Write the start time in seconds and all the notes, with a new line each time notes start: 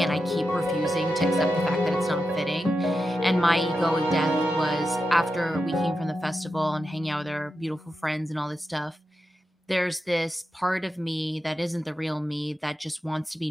Already playing: G#2 F#3 F#4 B4 C#5 D#5
0.12 F#3
0.30 G#4
0.48 F#4 C#6
0.67 C#5
0.85 C#5
1.20 F#3 C#4 C#5
1.38 C#5 D#5
1.57 F#3
1.75 G#4
1.93 F#4 C#6
2.11 C#5
2.29 C#5
2.65 F#3 C#4 C#5
2.83 B2 D#4 A#4 C#5 D#5
3.20 A#4
3.38 F#4
3.56 C#5
3.74 C#5
4.10 F#3 C#4 C#5
4.28 C#5 D#5
4.64 A#4
4.82 F#4
5.01 C#5
5.18 C#5
5.54 F#3 C#4 C#5
5.72 G#2 F#3 F#4 C#5 G#5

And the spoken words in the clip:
And I keep refusing to accept the fact that it's not fitting. And my egoic death was after we came from the festival and hanging out with our beautiful friends and all this stuff there's this part of me that isn't the real me that just wants to be